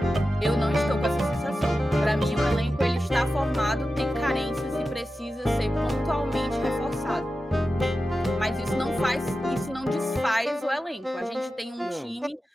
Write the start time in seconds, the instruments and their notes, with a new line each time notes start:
Already playing: analog synth pad G#3 F5 G5 C6
0.01 fingered electric bass F1, grand piano F3 G#3 C4 G4, tenor saxophone F4, cajon slap
0.15 fingered electric bass G1, clean electric guitar D#5, cajon slap, high conga, low conga
0.31 cajon slap
0.45 fingered electric bass D2, grand piano F3 G#3 D4 G#4, analog synth pad D5 D6, clean electric guitar D5, low conga
0.60 cajon slap
0.74 grand piano F3 G#3 D4 G#4, tenor saxophone D4, clean electric guitar A#4, low conga
0.90 cajon slap
1.04 tenor saxophone F4, clean electric guitar C5, cajon slap
1.19 grand piano F3 G#3 D4 G#4, tenor saxophone D4, clean electric guitar C5, cajon slap, high conga
1.33 cajon bass
1.48 high conga
1.61 fingered electric bass D2, horn section D3 G#3 F4, grand piano F3 G#3 D4 G#4, tenor saxophone A#3, clean electric guitar D5, cajon bass, cajon slap, high conga
1.78 tenor saxophone C4, cajon slap
1.92 fingered electric bass D2, horn section D3 G#3 F4, grand piano F3 G#3 D4 G#4, tenor saxophone D4, cajon bass, low conga
2.21 clean electric guitar C5, cajon bass, cajon slap, high conga
2.36 fingered electric bass C2, horn section D3 G#3 F4, grand piano F3 G#3 D4 G#4, tenor saxophone D4
2.50 fingered electric bass D2, clean electric guitar A#4, cajon bass, cajon slap, high conga, low conga
2.66 cajon slap
2.81 fingered electric bass F2, tenor saxophone F4, clean electric guitar G#4, low conga
2.95 clean electric guitar G4, cajon slap
3.10 fingered electric bass C2, grand piano D#3 C4 D4 G4, tenor saxophone C4, analog synth pad C5 D5 G5 D6, cajon slap
3.39 tenor saxophone D#4, cajon slap
3.54 grand piano D#3 C4 D4 G4, tenor saxophone C4, cajon slap
3.69 cajon slap
3.97 grand piano D#3 C4 D4 G4, tenor saxophone C4, cajon slap
4.13 tenor saxophone A#3, cajon slap
4.27 grand piano D#3 C4 D4 G4, tenor saxophone C4, cajon slap
4.57 cajon slap
4.72 grand piano D#3 C4 D4 G4, tenor saxophone D#4, cajon slap
4.85 cajon slap
5.16 cajon slap
5.31 cajon slap
5.45 fingered electric bass G#1, grand piano D#3 A#3 C4 G#4, tenor saxophone A#3, analog synth pad A#4 G#5 C6, cajon slap
5.75 tenor saxophone D#4, cajon slap
5.89 grand piano D#3 A#3 C4 G#4, tenor saxophone C4, cajon slap
6.04 cajon slap
6.32 grand piano D#3 A#3 C4 G#4, tenor saxophone C4, cajon slap
6.49 tenor saxophone A#3, cajon slap
6.62 grand piano D#3 A#3 C4 G#4, tenor saxophone C4, cajon slap
6.92 cajon slap
7.07 grand piano D#3 A#3 C4 G#4, tenor saxophone F4, cajon slap
7.21 cajon slap
7.51 fingered electric bass F1, grand piano F3 G#3 C4 G4, analog synth pad G#3 F5 G5 C6, tenor saxophone D#4, cajon slap
7.66 cajon slap
7.80 grand piano F3 G#3 C4 G4, tenor saxophone C4, cajon slap, low conga
8.10 tenor saxophone F4, cajon slap
8.24 grand piano F3 G#3 C4 G4, tenor saxophone C4, cajon slap, high conga
8.39 cajon slap
8.67 grand piano F3 G#3 C4 G4, tenor saxophone C4, cajon slap, high conga
8.84 tenor saxophone A#3, cajon slap
8.98 grand piano F3 G#3 C4 G4, tenor saxophone C4, cajon slap, low conga
9.27 cajon slap, high conga
9.42 grand piano F3 G#3 C4 G4, tenor saxophone F4, cajon slap
9.56 cajon slap, high conga, low conga
9.86 grand piano F3 G#3 D4 G#4, analog synth pad D5 D6, cajon slap, low conga
10.01 cajon slap
10.16 tenor saxophone C4, cajon bass, cajon slap
10.46 tenor saxophone D4
10.61 tenor saxophone C4
11.05 tenor saxophone C4
11.20 tenor saxophone A#3
11.34 tenor saxophone C4
11.79 tenor saxophone F4
12.23 tenor saxophone D4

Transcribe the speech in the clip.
Eu não estou com essa sensação. Para mim, de- o elenco ele está formado, tem carências e precisa ser pontualmente reforçado. Mas isso não faz, isso não desfaz o elenco. A gente tem um Não. time